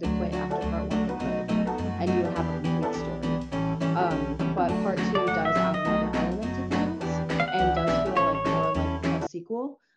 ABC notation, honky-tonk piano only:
X:1
M:4/4
L:1/8
Q:"Swing" 1/4=207
K:D
V:1 name="Honky-tonk piano"
z3 [A,DFA] z3 [B,_EFB] | z3 [B,^DFA] z3 [B,=DEG] | [B,DEG] z2 [B,DEA] z4 | z3 [A,CEG] z4 |
[A,DFA] z2 [A,DFA] z4 | [B,^DFA]3 z3 [B,DFB] z | [B,DEG] z6 [A,CEG] | z6 z [A,DEF] |]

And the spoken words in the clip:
to quit after part one, they could, mm-hmm. and you would have a complete story. Um, but part two does add another element to things and does feel like more like a sequel,